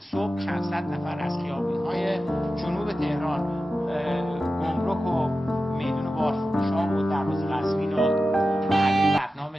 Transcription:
0.13 grand piano G2
0.49 grand piano F3
0.86 grand piano D3
1.21 grand piano F3
1.57 grand piano A#3
1.93 grand piano F3
2.28 grand piano D2
2.63 grand piano F3
2.99 grand piano D3
3.35 grand piano F3
3.71 grand piano A#3
4.07 grand piano F3
4.41 grand piano F2
4.77 grand piano A3
5.11 grand piano C3
5.48 grand piano A3
5.83 grand piano C4
6.20 grand piano A3
6.54 grand piano G2
6.90 grand piano G3
7.26 grand piano D#3
7.63 grand piano G3
7.97 grand piano A#3 D#5
8.34 grand piano G3 G5
8.69 grand piano G2, lead electric guitar G4
9.04 grand piano D3

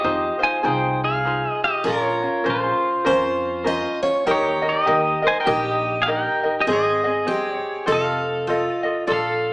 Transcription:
Already playing: pedal steel guitar G4 D#5, steel-string acoustic guitar G#4
0.04 upright bass F2, ukulele D#4 F4 C5
0.39 ukulele D#4 F4 C5
0.43 pedal steel guitar C5 G#5
0.63 upright bass C2, ukulele D#4 F4 G#4 C5, pedal steel guitar C5 G5
1.04 pedal steel guitar G#4 F5
1.25 ukulele D#4 F4 C5
1.51 pedal steel guitar D#5
1.64 pedal steel guitar G4 D#5
1.84 upright bass A#1, ukulele C#4 F4 A#4, pedal steel guitar F4 C#5, steel-string acoustic guitar A#4
2.22 ukulele C#4 F4
2.44 upright bass A#1, ukulele C#4 F4 A#4 C5
2.50 pedal steel guitar F4 C5
2.65 steel-string acoustic guitar G#4
3.05 upright bass F2, ukulele C#4 F4 A#4 C5, steel-string acoustic guitar C5
3.64 ukulele C#4 F4 A#4 C5, steel-string acoustic guitar D#5
4.03 ukulele C#4 F4, steel-string acoustic guitar C#5
4.26 upright bass D#2, ukulele D#4 G4 A#4 D#5, steel-string acoustic guitar A#4
4.31 pedal steel guitar G4 C#5
4.62 ukulele D#4 A#4 D#5
4.69 pedal steel guitar G4 D#5
4.86 upright bass D#2, ukulele D#4 G4 A#4 D#5
5.22 ukulele D#4 A#4 D#5
5.27 pedal steel guitar C5 G#5
5.40 pedal steel guitar A#4 G5
5.45 upright bass A#1, ukulele D#4 G4 A#4 D#5, steel-string acoustic guitar G4
5.51 pedal steel guitar G4 D#5
6.02 pedal steel guitar G#4 F5
6.06 ukulele D#4 G4 A#4 D#5
6.12 pedal steel guitar A#4 G5
6.43 ukulele D#4 A#4 D#5
6.60 pedal steel guitar G4 D#5
6.67 upright bass G#1, ukulele C4 G#4 C5 D#5, steel-string acoustic guitar G#4
6.72 pedal steel guitar G#4 D#5
7.04 ukulele C4 G#4 D#5
7.27 upright bass G1, ukulele C4 C5 D#5, steel-string acoustic guitar G4
7.56 pedal steel guitar C#5
7.86 upright bass F1, ukulele F4 A4 C5 D#5, steel-string acoustic guitar A4
7.92 pedal steel guitar A4 F5
8.47 steel-string acoustic guitar F4, ukulele F4 A4 C5 D#5
8.58 pedal steel guitar D#5
8.83 ukulele F4 A4 D#5
9.07 upright bass A#1, ukulele F4 A4 D5, steel-string acoustic guitar A4
9.12 pedal steel guitar A4 F5

